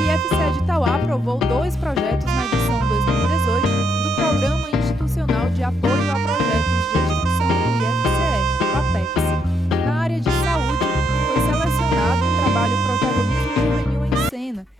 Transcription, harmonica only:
Already playing: C5
2.27 F4
2.42 G4
2.69 A#4
2.82 C5
3.11 D#5
3.25 C5
3.66 D#5
5.87 F4
6.00 G4
6.14 A#4
6.27 C5
7.10 D#5
7.25 C5
7.40 A#4
7.80 C5
10.29 F4
10.42 G4
10.56 A#4
10.71 C5
11.52 D#5
11.66 C5
11.80 A#4
12.22 C5
14.16 F5

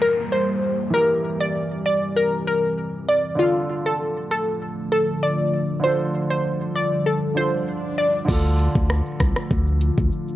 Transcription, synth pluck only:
0.02 A#4
0.32 C5
0.94 A#4
1.41 D5
1.86 D5
2.16 A#4
2.47 A#4
3.08 D5
3.39 F4
3.86 A4
4.31 A4
4.92 A4
5.23 D5
5.84 C5
6.30 C5
6.76 D5
7.06 A4
7.37 C5
7.98 D5

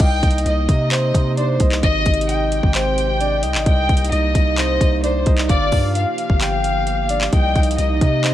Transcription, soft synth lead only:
0.00 D#5
0.91 C5
1.37 D5
1.61 D#5
1.83 D#5
2.75 C5
3.21 D5
3.43 D#5
3.66 D#5
4.58 C5
5.03 D5
5.27 D#5
5.49 F5
6.41 G5
7.10 D5
7.33 D#5
8.24 C5

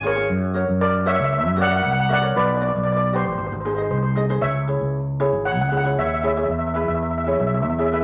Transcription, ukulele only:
0.03 F4 G#4 C#5
0.15 F4 G#4 C#5
0.54 F#4 A#4 C#5
1.06 F#4 A#4 C#5
1.56 F#4 A#4 C#5
1.70 F#4 A#4 E5
2.09 F#4 A#4 E5
2.21 F#4 A#4 C#5
2.60 F#4 B4 D5
3.13 F#4 B4 D5
3.65 D#4 G#4 C5
3.76 D#4 G#4 D#5
4.15 D#4 G#4 D#5
4.29 D#4 G#4 C5
4.68 E4 G#4 C#5
5.20 E4 G#4 C#5
5.71 E4 G#4 C#5
5.85 E4 G#4 C#5
6.23 E4 G#4 C#5
6.36 E4 G#4 C#5
6.75 E4 G#4 B4
7.26 E4 G#4 C#5
7.79 E4 G#4 C#5
7.92 E4 G#4 B4

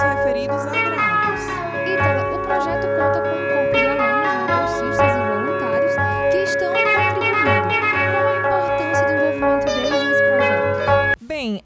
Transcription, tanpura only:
Already playing: C#2 G#2 C#3
0.41 G#2
0.97 C#3
1.53 C#3
2.09 C#2
2.65 G#2
3.19 C#3
3.73 C#3
4.30 C#2
4.84 G#2
5.39 C#3
5.93 C#3
6.48 C#2
7.03 G#2
7.56 C#3
7.94 G#2
8.49 C#3
9.05 C#3
9.57 C#2
10.11 G#2
10.65 C#3

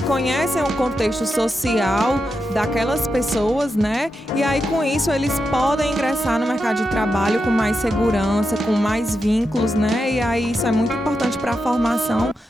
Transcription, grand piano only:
0.00 F#3 A#3 C#4 F4
1.64 F#3 A#3 C#4 F4
2.63 D#3 G#3 C4 D4
4.28 D#3 G#3 C4 D4 F5
4.49 G5
4.62 G#5
4.96 A#5
5.27 E3 A3 C#4 D#4
6.92 E3 A3 C#4 D4
7.02 D#4
7.92 G#3 C4 C#4 F4
9.56 G#3 C4 C#4 F4
10.57 F#3 A#3 C4 F4
10.65 C#4
12.19 F#3 A#3 C#4 D#4

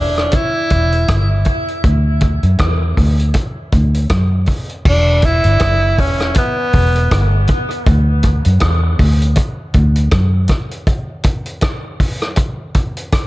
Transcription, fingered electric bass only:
Already playing: E1
0.71 E1
1.09 G1
1.84 D2
2.43 F#2
2.60 E2
2.98 D2
3.73 D2
4.10 F#2
4.86 E1
5.45 G1
5.61 F#1
5.99 E1
6.74 E1
7.12 G1
7.87 D2
8.46 F#2
8.62 E2
8.99 D2
9.75 D2
10.12 F#2

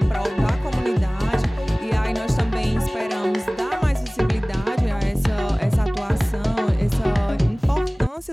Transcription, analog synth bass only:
0.01 F#1
0.38 F#1
0.73 E1
1.20 F#1
1.33 F#1
1.68 A1
1.92 F#1
2.29 F#1
2.63 E1
3.82 F#1
4.19 F#1
4.54 E1
5.01 F#1
5.14 F#1
5.49 A1
5.73 F#1
6.10 F#1
6.44 E1
6.92 F#1
7.05 F#1
7.39 A1
7.63 F#1
8.00 F#1

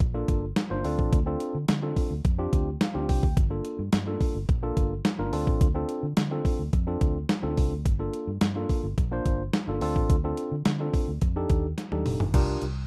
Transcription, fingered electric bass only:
0.00 A#1
0.28 G1
0.71 G1
0.85 D2
0.99 A1
1.12 D2
1.55 D3
1.69 D3
2.11 D2
2.25 F2
2.53 D2
2.95 D2
3.09 C2
3.23 D2
3.37 G1
3.79 G2
3.93 G2
4.35 G1
4.49 A#1
4.77 G1
5.19 G1
5.33 D2
5.47 A1
5.61 D2
6.03 D3
6.17 D3
6.59 D2
6.73 F2
7.01 D2
7.43 D2
7.58 C2
7.71 D2
7.86 G1
8.27 G2
8.41 G2
8.83 G1
8.98 A#1
9.26 G1
9.68 G1
9.82 D2
9.96 A1
10.10 D2
10.52 D3
10.66 D3
11.08 D2
11.22 F2
11.50 D#2
11.92 D#2
12.06 F1
12.20 G1
12.34 C2
12.62 C2

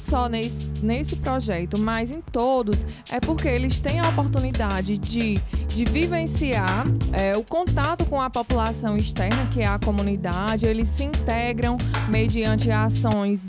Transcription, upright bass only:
0.08 D2
2.73 D2
3.22 D2
3.88 A1
4.54 D2
5.53 D2
5.86 D2
6.52 A1
6.85 A1
7.01 C2
7.67 A1
8.00 D2
8.50 D2
9.16 A1
9.82 D2
10.81 D2
11.13 D2
11.80 A1
12.12 A1
12.45 A1

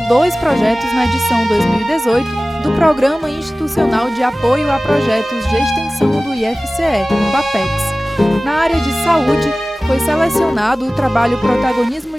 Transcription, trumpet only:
Already playing: A#4
2.12 G#4
3.21 G4
3.76 A#4
4.34 C5
6.53 C#5
8.17 C5
8.46 A#4
8.73 G#4
9.79 G4
10.87 G#4
11.42 A#4

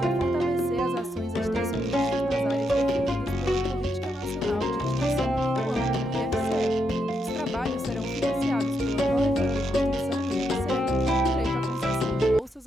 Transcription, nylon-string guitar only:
0.01 E3 G3 C4 E4
0.20 C3 F3 A3 C4 F4
0.98 muted nylon-string guitar stroke
1.17 F3 A3 C4 F4
1.36 F3 A3 C4 F4
1.55 F3 A3 C4 F4
1.73 F3 G#3 C#4 F4
2.51 muted nylon-string guitar stroke
2.70 G#3 C#4 F4
2.89 F3 G#3 F4
3.08 G#3 C#4 F4
3.26 C#3 F#3 A#3 C#4 F#4
4.03 muted nylon-string guitar stroke
4.23 F#3 A#3 C#4 F#4
4.41 F#3 A#3 C#4 F#4
4.61 F#3 A#3 C#4 F#4
4.80 C3 E3 A#3 C4 E4
5.56 muted nylon-string guitar stroke
5.75 E3 A#3 C4 E4
5.94 E3 A#3 C4
6.14 E3 A#3 C4 E4
6.32 C3 F3 A3 C4
6.36 F4
7.08 muted nylon-string guitar stroke
7.28 F3 A3 C4 F4
7.46 F3 A3 C4 F4
7.65 F3 A3 C4 F4
7.84 F3 A#3 C#4 F4
8.60 muted nylon-string guitar stroke
8.80 A#3 C#4 F4
8.99 F3 A#3 F4
9.18 A#3 C#4 F4
9.36 C#3 F#3 A#3 C#4
9.40 F#4
10.12 muted nylon-string guitar stroke
10.31 F#3 A#3 C#4 F#4
10.50 F#3 A#3 C#4 F#4
10.68 F#3 A#3 C#4 F#4
10.88 C3 E3 G3 C4 E4
11.64 muted nylon-string guitar stroke
11.82 E3 G3 C4 E4
12.01 E3 G3 C4 E4
12.21 E3 G3 C4 E4

